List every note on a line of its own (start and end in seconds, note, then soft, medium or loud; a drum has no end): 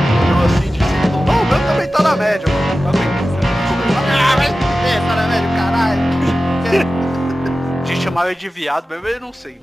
0.00 0.55 F2 medium
0.00 0.56 C3 medium
0.00 0.57 F3 medium
0.00 0.56 F4 medium
0.00 0.56 C5 medium
0.00 0.56 F5 medium
0.09 0.27 F1 medium
0.09 0.55 F2 medium
0.09 0.56 C3 medium
0.09 0.57 F3 medium
0.09 mid tom medium
0.22 mid tom medium
0.33 0.51 F1 medium
0.33 floor tom loud
0.45 floor tom loud
0.57 muted picked electric bass stroke soft
0.57 muted overdriven electric guitar stroke medium
0.57 muted distorted electric guitar stroke medium
0.57 kick loud
0.57 open hi-hat medium
0.80 1.02 F#1 medium
0.80 1.04 F#2 medium
0.80 1.04 C#3 medium
0.80 1.04 F#3 medium
0.80 1.25 F#5 loud
0.80 kick medium
0.80 open hi-hat soft
1.03 1.26 F#1 medium
1.03 1.23 F#2 medium
1.03 1.24 C#3 medium
1.03 snare loud
1.03 open hi-hat medium
1.16 snare soft
1.26 1.50 A#1 medium
1.26 1.51 A#2 medium
1.26 1.52 F3 medium
1.26 1.53 F#5 medium
1.26 kick medium
1.26 open hi-hat soft
1.30 1.52 A#3 medium
1.51 1.74 C#2 medium
1.51 1.75 C#3 medium
1.51 1.75 G#3 medium
1.51 1.76 C#4 medium
1.51 3.86 C#5 medium
1.51 kick medium
1.51 open hi-hat medium
1.74 open hi-hat soft
1.98 snare medium
1.98 open hi-hat medium
2.22 open hi-hat soft
2.46 2.69 F#1 medium
2.46 2.70 F#2 medium
2.46 2.70 C#3 medium
2.46 2.71 F#3 medium
2.46 kick medium
2.46 open hi-hat medium
2.69 2.93 F#1 medium
2.69 2.90 F#2 soft
2.69 2.90 C#3 medium
2.69 open hi-hat soft
2.93 3.17 A#1 medium
2.93 3.18 A#2 medium
2.93 3.18 F3 medium
2.93 3.19 A#3 medium
2.93 snare loud
2.93 open hi-hat medium
3.07 snare soft
3.18 3.41 F#1 medium
3.18 3.38 F#2 soft
3.18 3.38 C#3 medium
3.18 open hi-hat soft
3.42 3.87 A#1 medium
3.42 3.90 A#2 medium
3.42 3.90 F3 medium
3.42 3.91 A#3 medium
3.42 kick medium
3.42 open hi-hat medium
3.65 open hi-hat soft
3.88 4.35 C#2 medium
3.88 4.38 C#3 medium
3.88 4.38 G#3 medium
3.88 4.38 C#4 medium
3.88 snare loud
3.88 open hi-hat medium
4.12 open hi-hat soft
4.37 4.51 F1 medium
4.37 4.61 F2 medium
4.37 4.63 C3 medium
4.37 4.51 F5 medium
4.37 kick medium
4.37 snare medium
4.41 4.65 F3 medium
4.61 8.04 F1 medium
4.61 8.11 F2 medium
4.61 8.13 C3 medium
4.61 8.04 F5 medium
4.61 kick medium
4.61 crash medium
4.65 8.15 F3 medium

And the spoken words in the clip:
Olhou assim de cima e falou, oh, o meu também tá na média, mano. Não aguentou, cara. Comeu, ah, vai se fuder, tá na média, o caralho. sei o quê. A gente chamava ele de viado, mesmo eu não sei.